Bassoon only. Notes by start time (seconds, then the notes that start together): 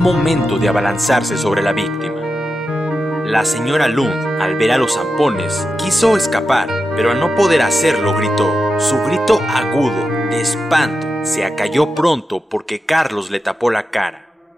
0.13 F3
0.38 F3
0.85 F3
1.08 F3
1.30 D#3
1.99 A#2
2.67 D#3
3.35 D#3
4.01 D#3
4.68 A#2
5.35 G3
6.01 G3
6.69 G3
8.03 G#3
9.39 A#3
10.78 D#3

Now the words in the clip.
momento de abalanzarse sobre la víctima. La señora Lund, al ver a los zampones, quiso escapar, pero al no poder hacerlo gritó. Su grito agudo, de espanto, se acalló pronto porque Carlos le tapó la cara.